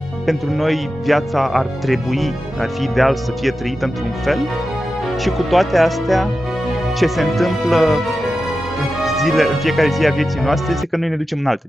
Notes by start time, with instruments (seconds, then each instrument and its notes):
Already playing: harp F#2 C#4, violin section A#4 C#5 F#5
0.12 double bass section F#1, cello section F#2, bassoon A#3, viola section F#4, harp F#4
0.28 violin section A#4 C#5 F#5, harp A#4
0.40 bassoon B3
0.47 double bass section F#1, cello section F#2, harp C#4, bassoon C#4, viola section A#4
0.63 harp C#3, violin section A#4 C#5 F#5
0.82 double bass section F#1, harp F#2, cello section F#2, bassoon A#3, viola section C#4
0.98 harp C#4, violin section G#4 C#5 F5
1.16 double bass section F#1, cello section F#2, viola section D#4, harp F4
1.33 bassoon G#3, violin section G#4 C#5 F5, harp G#4
1.50 double bass section F#1, cello section F#2, bassoon F#3, viola section C#4, harp C#4
1.67 harp C#3, violin section G#4 C#5 F5
1.77 bassoon F3
1.83 double bass section E1, harp E2, cello section E2, viola section E4, violin section B4 C#5 G#5
2.00 harp G#4 B4, violin section B4 C#5 G#5
2.17 double bass section F1, cello section F2, harp F2, bassoon F#3, viola section D#4, violin section B4 C#5 G#5
2.34 harp G#4 B4, violin section B4 C#5 G#5
2.44 bassoon G#3
2.51 double bass section F#1, harp F#2, cello section F#2, bassoon A#3, viola section C#4, violin section F#4 E5 F#5
2.69 violin section F#4 E5 F#5, harp F#4 C#5
2.87 double bass section B1, timpani B2, harp B2, cello section B2, bassoon A#3, viola section D#4
2.95 timpani B2
3.02 timpani B2, harp D#4, violin section F#4 D#5 F#5
3.10 timpani B2
3.17 timpani B2
3.22 double bass section B1, cello section B2, timpani B2, bassoon B3, violin section D#4, harp F#4
3.32 timpani B2
3.39 timpani B2, harp D#5, violin section F#5
3.46 timpani B2, violin section E4
3.54 timpani B2, violin section F#4
3.59 double bass section B1, cello section B2, timpani B2, harp D#4
3.69 timpani B2
3.76 timpani B2, harp F#3, violin section F#5
3.83 timpani B2
3.94 double bass section B1, harp B2, bassoon B3, viola section D#4 B4, clarinet D#5, violin section F#5
4.10 double bass section B1, french horn section F#3, harp F#3, cor anglais A#3, viola section D#4 B4, cello section F#4, violin section F#5, flute section F#5
4.31 double bass section B1, viola section D#4 B4
4.46 double bass section B1, french horn section A#3, cor anglais C#4, viola section D#4 B4, cello section A#4, harp D#5, violin section A#5, flute section A#5
4.65 double bass section B1, french horn section G#3, cor anglais B3, viola section D#4 B4, harp F#4, cello section G#4, violin section G#5, flute section G#5
4.84 double bass section B1, viola section D#4 B4, harp D#4
5.01 double bass section B1, harp B2, french horn section F#3, cor anglais A#3, bassoon A#3, viola section C#4 A#4, cello section F#4, violin section E5 F#5, clarinet E5, flute section F#5
5.19 double bass section B1, harp F#3, viola section C#4 A#4
5.28 french horn section E3, cor anglais G#3, cello section E4, violin section E5, flute section E5
5.37 double bass section B1, french horn section D#3, cor anglais F#3, viola section C#4 A#4, cello section D#4, harp F#4, violin section D#5, flute section D#5
5.56 double bass section B1, viola section C#4 A#4
5.62 french horn section C#3, cor anglais E3, cello section C#4, violin section C#5, flute section C#5
5.71 double bass section B1, french horn section E3, cor anglais A#3, viola section C#4 A#4, cello section E4, harp A#4, violin section E5, flute section E5
5.91 double bass section B1, viola section C#4 A#4, harp F#4
6.08 double bass section B1, harp B2, viola section B3 B4, bassoon B3, violin section D#5, clarinet D#5
6.27 double bass section B1, harp F#3, viola section B3 B4
6.44 double bass section B1, french horn section F#3, cor anglais B3, viola section B3 B4, cello section F#4, violin section F#5, flute section F#5
6.63 double bass section B1, viola section B3 B4, harp D#5
6.70 french horn section G#3, cor anglais B3, cello section G#4, violin section G#5, flute section G#5
6.78 double bass section B1, french horn section F#3, cor anglais B3, viola section B3 B4, cello section F#4, violin section F#5, flute section F#5
6.97 double bass section B1, viola section B3 B4, harp F#4
7.14 double bass section G#1, harp G#2, french horn section E3, cor anglais G#3, viola section B3 B4, cello section E4, violin section E5, clarinet E5, flute section E5
7.33 double bass section G#1, harp G#3, viola section B3 B4
7.49 double bass section G#1, french horn section B3, viola section B3 B4, cor anglais E4, harp G#4, cello section B4, violin section B5, flute section B5
7.68 double bass section G#1, viola section B3 B4, harp E5
7.87 double bass section G#1, viola section B3 B4
8.04 double bass section G#1, french horn section A#3, viola section B3 B4, cor anglais C#4, harp G#4, cello section A#4, violin section A#5, flute section A#5
8.21 double bass section F1, harp F2, bassoon G#3, french horn section B3, viola section C#4 G#4, cor anglais F4, cello section B4, clarinet C#5, violin section G#5 B5, flute section B5
8.40 harp F3
8.59 harp G#4
8.75 french horn section C#4, cor anglais F4, cello section C#5, harp C#5, violin section C#6, flute section C#6
8.93 french horn section D#4, cor anglais F#4, harp G#4, cello section D#5, flute section D#6, violin section D#6
9.12 harp C#4
9.28 double bass section F#1, harp F#2, bassoon A#3, viola section C#4 A#4, french horn section C#4, cor anglais F#4, clarinet C#5, cello section C#5, violin section F#5 C#6, flute section C#6
9.48 harp C#3
9.64 french horn section A#3, cor anglais C#4, viola section C#4 A#4, cello section A#4, violin section F#5 A#5, flute section A#5
9.84 harp C#5
10.02 harp A#4
10.20 harp F#4
10.37 double bass section D2, harp D3, bassoon A3, viola section D4 A4, clarinet D5, violin section F#5
10.55 french horn section F#3, cor anglais A3, harp A3, cello section F#4, violin section F#5, flute section F#5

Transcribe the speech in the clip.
pentru noi viața ar trebui ar fi ideal să fie trăită într-un fel și cu toate astea, ce se întâmplă în, zile, în fiecare zi a vieții noastre este că noi ne ducem în altă